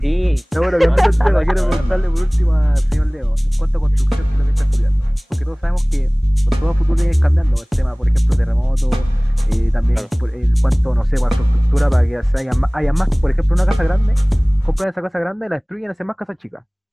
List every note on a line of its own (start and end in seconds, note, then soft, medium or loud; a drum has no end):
0.00 0.19 D1 medium
0.22 0.36 A1 medium
0.37 shaker medium
0.52 kick loud
0.52 shaker medium
0.82 1.39 A1 medium
0.98 shaker medium
1.12 shaker medium
1.42 2.29 D1 medium
1.57 shaker medium
1.72 kick loud
1.72 cross-stick medium
1.72 shaker medium
2.16 shaker medium
2.32 2.79 A1 medium
2.32 shaker medium
2.76 2.90 D1 medium
2.76 shaker medium
2.92 3.05 G1 loud
2.92 kick loud
2.92 shaker medium
3.22 3.79 D1 medium
3.37 shaker medium
3.52 shaker medium
3.82 4.99 G1 medium
3.98 shaker medium
4.12 kick loud
4.12 cross-stick medium
4.12 shaker medium
4.57 shaker medium
4.73 shaker medium
5.02 5.15 D1 medium
5.17 shaker medium
5.32 kick loud
5.32 shaker medium
5.62 6.19 D1 medium
5.78 shaker medium
5.92 shaker medium
6.22 7.09 G1 medium
6.37 shaker medium
6.52 kick loud
6.52 cross-stick medium
6.52 shaker medium
6.98 shaker medium
7.12 7.39 D2 medium
7.12 shaker medium
7.42 7.55 G1 medium
7.57 shaker medium
7.72 7.85 D1 loud
7.72 kick loud
7.72 shaker medium
8.02 8.59 A1 medium
8.17 shaker medium
8.32 kick loud
8.32 shaker medium
8.62 9.79 D1 medium
8.77 shaker medium
8.92 kick loud
8.92 cross-stick medium
8.92 shaker medium
9.38 shaker medium
9.52 kick loud
9.52 shaker medium
9.82 9.95 A1 medium
9.97 shaker medium
10.12 kick loud
10.12 shaker medium
10.42 10.99 A1 medium
10.56 shaker medium
10.71 kick loud
10.71 shaker medium
11.02 11.31 D1 medium
11.17 shaker medium
11.31 11.89 A1 medium
11.31 kick loud
11.31 cross-stick medium
11.31 shaker medium
11.77 shaker medium
11.92 12.05 D2 medium
11.92 kick loud
11.92 shaker medium
12.22 12.35 F1 medium
12.37 shaker medium
12.52 12.65 G1 loud
12.52 kick loud
12.52 shaker medium
12.82 13.39 D1 medium
12.97 shaker medium
13.12 kick loud
13.12 shaker medium
13.42 14.59 G1 loud
13.57 shaker medium
13.71 kick loud
13.71 cross-stick medium
13.71 shaker medium
14.17 shaker medium
14.31 kick loud
14.31 shaker medium
14.62 14.76 D1 medium
14.77 shaker medium